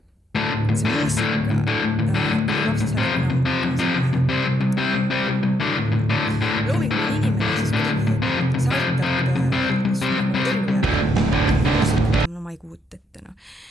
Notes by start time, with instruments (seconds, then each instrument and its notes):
0.35 overdriven electric guitar D2 A2 D3
0.52 overdriven electric guitar D2 A2
0.69 overdriven electric guitar D2 A2
0.85 overdriven electric guitar D2 A2 D3
1.01 overdriven electric guitar D2 A2
1.17 overdriven electric guitar D2 A2 D3
1.33 overdriven electric guitar D2 A2
1.50 overdriven electric guitar D2 A2
1.67 overdriven electric guitar D2 A2 D3
1.83 overdriven electric guitar D2 A2
1.99 overdriven electric guitar D2 A2
2.14 overdriven electric guitar D2 A2 D3
2.32 overdriven electric guitar D2 A2
2.48 overdriven electric guitar D2 A2 D3
2.64 overdriven electric guitar D2 A2
2.80 overdriven electric guitar D2 A2
2.97 overdriven electric guitar F2 C3 F3
3.14 overdriven electric guitar F2 C3
3.30 overdriven electric guitar F2 C3
3.45 overdriven electric guitar F2 C3 F3
3.63 overdriven electric guitar F2 C3
3.79 overdriven electric guitar F2 C3 F3
3.95 overdriven electric guitar F2 C3
4.13 overdriven electric guitar F2 C3
4.29 overdriven electric guitar C3 G3 C4
4.45 overdriven electric guitar C3 G3
4.61 overdriven electric guitar C3 G3
4.77 overdriven electric guitar C3 G3 C4
4.94 overdriven electric guitar C3 G3
5.10 overdriven electric guitar C3 G3 C4
5.28 overdriven electric guitar C3 G3
5.43 overdriven electric guitar C3 G3
5.60 overdriven electric guitar D2 A2 D3
5.76 overdriven electric guitar D2 A2
5.92 overdriven electric guitar D2 A2
6.09 overdriven electric guitar D2 A2 D3
6.26 overdriven electric guitar D2 A2
6.41 overdriven electric guitar D2 A2 D3
6.58 overdriven electric guitar D2 A2
6.74 overdriven electric guitar D2 A2
6.91 overdriven electric guitar D2 A2 D3
7.07 overdriven electric guitar D2 A2
7.23 overdriven electric guitar D2 A2
7.40 overdriven electric guitar D2 A2 D3
7.57 overdriven electric guitar D2 A2
7.73 overdriven electric guitar D2 A2 D3
7.90 overdriven electric guitar D2 A2
8.07 overdriven electric guitar D2 A2
8.22 overdriven electric guitar F2 C3 F3
8.39 overdriven electric guitar F2 C3
8.54 overdriven electric guitar F2 C3
8.70 overdriven electric guitar F2 C3 F3
8.87 overdriven electric guitar F2 C3
9.02 overdriven electric guitar F2 C3 F3
9.19 overdriven electric guitar F2 C3
9.35 overdriven electric guitar F2 C3
9.52 overdriven electric guitar C3 G3 C4
9.69 overdriven electric guitar C3 G3
9.85 overdriven electric guitar C3 G3
10.01 overdriven electric guitar C3 G3 C4
10.18 overdriven electric guitar C3 G3
10.34 overdriven electric guitar C3 G3 C4
10.51 overdriven electric guitar C3 G3
10.68 overdriven electric guitar C3 G3
10.83 picked electric bass D1, overdriven electric guitar D2 A2 D3, kick, open hi-hat
11.00 picked electric bass D1, overdriven electric guitar D2 A2
11.15 picked electric bass D1, overdriven electric guitar D2 A2, snare, open hi-hat
11.33 picked electric bass D1, overdriven electric guitar D2 A2 D3, kick
11.48 picked electric bass D1, overdriven electric guitar D2 A2, kick, open hi-hat
11.65 picked electric bass D1, overdriven electric guitar D2 A2 D3
11.81 picked electric bass D1, overdriven electric guitar D2 A2, snare, open hi-hat
11.96 picked electric bass D1, overdriven electric guitar D2 A2, kick
12.12 picked electric bass D1, overdriven electric guitar D2 A2 D3, kick, open hi-hat